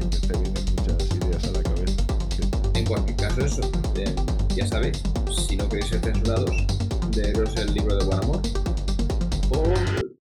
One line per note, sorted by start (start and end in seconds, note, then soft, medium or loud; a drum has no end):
0.01 0.10 G1 medium
0.01 0.06 F3 loud
0.01 closed hi-hat medium
0.01 tambourine soft
0.12 0.21 G1 loud
0.12 open hi-hat loud
0.12 tambourine medium
0.23 0.32 G1 medium
0.23 0.26 G3 medium
0.23 closed hi-hat medium
0.23 tambourine soft
0.34 0.37 A#3 medium
0.34 kick loud
0.34 closed hi-hat medium
0.34 tambourine soft
0.45 0.54 G1 medium
0.45 0.49 G4 medium
0.45 closed hi-hat medium
0.45 tambourine soft
0.56 0.65 G1 loud
0.56 0.60 F3 loud
0.56 open hi-hat loud
0.56 tambourine medium
0.67 0.76 G1 medium
0.67 closed hi-hat medium
0.67 tambourine soft
0.78 0.80 G3 medium
0.78 kick loud
0.78 closed hi-hat medium
0.78 tambourine soft
0.89 0.98 G2 medium
0.89 0.92 A#3 medium
0.89 closed hi-hat medium
0.89 tambourine soft
1.00 1.09 G1 loud
1.00 1.04 G4 medium
1.00 open hi-hat loud
1.00 tambourine medium
1.11 1.20 G2 medium
1.11 1.15 F3 medium
1.11 closed hi-hat medium
1.11 tambourine soft
1.21 kick loud
1.21 closed hi-hat medium
1.21 tambourine soft
1.33 1.42 G1 medium
1.33 1.35 G3 medium
1.33 closed hi-hat medium
1.33 tambourine soft
1.43 1.53 G1 loud
1.43 1.46 A#3 medium
1.43 open hi-hat loud
1.43 tambourine medium
1.54 1.63 G1 loud
1.54 1.59 G4 medium
1.54 closed hi-hat medium
1.54 tambourine soft
1.65 1.70 F3 loud
1.65 kick loud
1.65 closed hi-hat medium
1.65 tambourine soft
1.76 1.85 G1 medium
1.76 closed hi-hat soft
1.76 tambourine soft
1.87 1.96 G1 loud
1.87 1.90 G3 medium
1.87 open hi-hat loud
1.87 tambourine medium
1.98 2.07 G1 medium
1.98 2.01 A#3 medium
1.98 closed hi-hat medium
1.98 tambourine soft
2.09 2.14 G4 medium
2.09 kick loud
2.09 closed hi-hat medium
2.09 tambourine soft
2.20 2.29 G1 medium
2.20 2.25 F3 loud
2.20 closed hi-hat medium
2.20 tambourine soft
2.31 2.40 G1 loud
2.31 open hi-hat loud
2.31 tambourine medium
2.42 2.51 G1 medium
2.42 2.45 G3 medium
2.42 closed hi-hat medium
2.42 tambourine soft
2.53 2.56 A#3 medium
2.53 kick loud
2.53 closed hi-hat medium
2.53 tambourine soft
2.64 2.73 G2 medium
2.64 2.68 G4 medium
2.64 closed hi-hat medium
2.64 tambourine soft
2.75 2.84 G2 loud
2.75 2.79 F3 loud
2.75 open hi-hat loud
2.75 tambourine medium
2.86 2.95 G2 medium
2.86 closed hi-hat medium
2.86 tambourine soft
2.97 2.99 G3 medium
2.97 kick loud
2.97 closed hi-hat medium
2.97 tambourine soft
3.08 3.17 G1 medium
3.08 3.10 A#3 medium
3.08 closed hi-hat medium
3.08 tambourine soft
3.19 3.28 G2 loud
3.19 3.23 G4 medium
3.19 open hi-hat loud
3.19 tambourine medium
3.30 3.39 F1 medium
3.30 3.34 F3 loud
3.30 closed hi-hat medium
3.30 tambourine soft
3.40 3.43 G3 medium
3.40 kick loud
3.40 closed hi-hat medium
3.40 mid tom medium
3.40 tambourine soft
3.52 3.61 G1 medium
3.52 3.54 A#3 medium
3.52 closed hi-hat soft
3.52 tambourine soft
3.62 3.72 G1 loud
3.62 3.67 G4 medium
3.62 open hi-hat loud
3.62 tambourine medium
3.73 3.82 G1 medium
3.73 3.78 F3 loud
3.73 closed hi-hat medium
3.73 mid tom medium
3.73 tambourine soft
3.84 kick loud
3.84 closed hi-hat medium
3.84 tambourine soft
3.95 4.04 G1 medium
3.95 3.98 G3 medium
3.95 closed hi-hat soft
3.95 tambourine soft
4.06 4.15 G1 loud
4.06 4.09 A#3 medium
4.06 open hi-hat loud
4.06 mid tom medium
4.06 tambourine medium
4.17 4.26 G1 medium
4.17 4.22 G4 medium
4.17 closed hi-hat soft
4.17 tambourine soft
4.28 4.33 F3 loud
4.28 kick loud
4.28 closed hi-hat medium
4.28 tambourine soft
4.39 4.48 G2 medium
4.39 closed hi-hat soft
4.39 mid tom medium
4.39 tambourine soft
4.50 4.59 G1 loud
4.50 4.53 G3 medium
4.50 open hi-hat loud
4.50 tambourine medium
4.61 4.70 G2 medium
4.61 4.64 A#3 medium
4.61 closed hi-hat soft
4.61 tambourine soft
4.72 4.76 G4 medium
4.72 kick loud
4.72 closed hi-hat medium
4.72 mid tom medium
4.72 tambourine soft
4.83 4.92 G1 medium
4.83 4.87 F3 loud
4.83 closed hi-hat medium
4.83 tambourine soft
4.94 5.03 G1 loud
4.94 open hi-hat loud
4.94 tambourine medium
5.05 5.14 G1 medium
5.05 5.08 G3 medium
5.05 closed hi-hat medium
5.05 mid tom medium
5.05 tambourine soft
5.16 5.18 A#3 medium
5.16 kick loud
5.16 closed hi-hat medium
5.16 tambourine soft
5.27 5.36 G1 medium
5.27 5.31 G4 medium
5.27 closed hi-hat soft
5.27 tambourine soft
5.37 5.47 G1 loud
5.37 5.42 F3 loud
5.37 open hi-hat loud
5.37 mid tom medium
5.37 tambourine medium
5.49 5.58 G1 medium
5.49 closed hi-hat medium
5.49 tambourine soft
5.59 5.62 G3 medium
5.59 kick loud
5.59 closed hi-hat medium
5.59 tambourine soft
5.71 5.79 G1 medium
5.71 5.73 A#3 medium
5.71 closed hi-hat medium
5.71 mid tom medium
5.71 tambourine soft
5.81 5.91 G1 loud
5.81 5.86 G4 medium
5.81 open hi-hat loud
5.81 tambourine medium
5.92 6.01 G1 medium
5.92 5.97 F3 loud
5.92 closed hi-hat medium
5.92 tambourine soft
6.03 kick loud
6.03 closed hi-hat medium
6.03 mid tom medium
6.03 tambourine soft
6.14 6.23 G2 medium
6.14 6.17 G3 medium
6.14 closed hi-hat soft
6.14 tambourine soft
6.25 6.34 G2 loud
6.25 6.28 A#3 medium
6.25 open hi-hat loud
6.25 tambourine medium
6.36 6.45 G2 medium
6.36 6.41 G4 medium
6.36 closed hi-hat medium
6.36 mid tom medium
6.36 tambourine soft
6.47 6.52 F3 loud
6.47 kick loud
6.47 closed hi-hat medium
6.47 tambourine soft
6.58 6.67 G2 medium
6.58 closed hi-hat soft
6.58 tambourine soft
6.69 6.78 G2 loud
6.69 6.72 G3 medium
6.69 open hi-hat loud
6.69 mid tom medium
6.69 tambourine medium
6.80 6.89 G2 medium
6.80 6.83 A#3 medium
6.80 closed hi-hat medium
6.80 tambourine soft
6.91 6.95 G4 medium
6.91 kick loud
6.91 closed hi-hat medium
6.91 tambourine soft
7.02 7.11 G1 medium
7.02 7.06 F3 loud
7.02 closed hi-hat soft
7.02 mid tom medium
7.02 tambourine soft
7.13 7.22 G1 medium
7.13 open hi-hat loud
7.13 tambourine medium
7.24 7.33 G1 medium
7.24 7.27 G3 medium
7.24 closed hi-hat medium
7.24 tambourine soft
7.35 7.37 A#3 medium
7.35 kick loud
7.35 closed hi-hat medium
7.35 mid tom medium
7.35 tambourine soft
7.46 7.55 G1 medium
7.46 7.50 G4 medium
7.46 closed hi-hat medium
7.46 tambourine soft
7.56 7.66 G1 loud
7.56 7.61 F3 loud
7.56 open hi-hat loud
7.56 tambourine medium
7.68 7.77 G1 medium
7.68 closed hi-hat medium
7.68 mid tom medium
7.68 tambourine soft
7.78 7.81 G3 medium
7.78 kick loud
7.78 closed hi-hat medium
7.78 tambourine soft
7.90 7.98 G2 medium
7.90 7.92 A#3 medium
7.90 closed hi-hat soft
7.90 tambourine soft
8.00 8.10 G1 loud
8.00 8.05 G4 medium
8.00 open hi-hat loud
8.00 mid tom medium
8.00 tambourine medium
8.11 8.20 G2 medium
8.11 8.16 F3 loud
8.11 closed hi-hat soft
8.11 tambourine soft
8.22 kick loud
8.22 closed hi-hat medium
8.22 tambourine soft
8.33 8.42 G1 medium
8.33 8.36 G3 medium
8.33 closed hi-hat medium
8.33 mid tom medium
8.33 tambourine soft
8.44 8.53 G1 loud
8.44 8.47 A#3 medium
8.44 open hi-hat loud
8.44 tambourine medium
8.55 8.64 G1 medium
8.55 8.60 G4 medium
8.55 closed hi-hat medium
8.55 tambourine soft
8.66 8.71 F3 loud
8.66 kick loud
8.66 closed hi-hat medium
8.66 mid tom medium
8.66 tambourine soft
8.77 8.86 G1 medium
8.77 closed hi-hat medium
8.77 tambourine soft
8.88 8.97 G1 loud
8.88 8.91 G3 medium
8.88 open hi-hat loud
8.88 tambourine medium
8.99 9.08 G1 medium
8.99 9.02 A#3 medium
8.99 closed hi-hat medium
8.99 mid tom medium
8.99 tambourine soft
9.10 9.14 G4 medium
9.10 kick loud
9.10 closed hi-hat medium
9.10 tambourine soft
9.21 9.30 G1 medium
9.21 9.25 F3 loud
9.21 closed hi-hat medium
9.21 tambourine soft
9.32 9.41 G1 loud
9.32 kick medium
9.32 open hi-hat loud
9.32 mid tom medium
9.32 tambourine medium
9.43 9.52 G1 medium
9.43 9.45 G3 medium
9.43 closed hi-hat medium
9.43 tambourine soft
9.54 9.56 A#3 medium
9.54 kick loud
9.54 closed hi-hat medium
9.54 tambourine soft
9.54 reverse cymbal medium
9.65 9.74 G2 medium
9.65 9.69 G4 medium
9.65 open hi-hat medium
9.65 mid tom medium
9.65 tambourine soft
9.75 9.85 G2 loud
9.75 9.80 F3 loud
9.75 open hi-hat loud
9.75 tambourine medium
9.87 9.96 G2 medium
9.87 closed hi-hat medium
9.87 tambourine soft
9.97 10.00 G3 medium
9.97 kick loud
9.97 closed hi-hat medium
9.97 mid tom medium
9.97 tambourine soft